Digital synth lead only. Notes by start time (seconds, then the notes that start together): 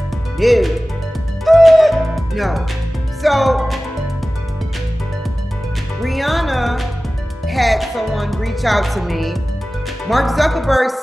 0.25 B4
0.51 A4
0.64 B4
1.02 D5
1.28 D5
1.53 B4
2.30 C5
2.56 B4
2.69 C5
3.07 D5
3.33 D5
3.59 E5
3.71 E5
3.97 D5
4.35 B4
4.61 A4
4.74 B4
5.12 D5
5.38 D5
5.64 B4
6.41 B4
6.67 A4
6.79 B4
7.18 D5
7.43 D5
7.69 E5
7.82 E5
8.08 D5
8.46 B4
8.72 A4
8.84 B4
9.23 D5
9.48 D5
9.74 B4
10.51 B4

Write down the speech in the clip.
No. no. So Rihanna had someone reach out to me. Mark Zuckerberg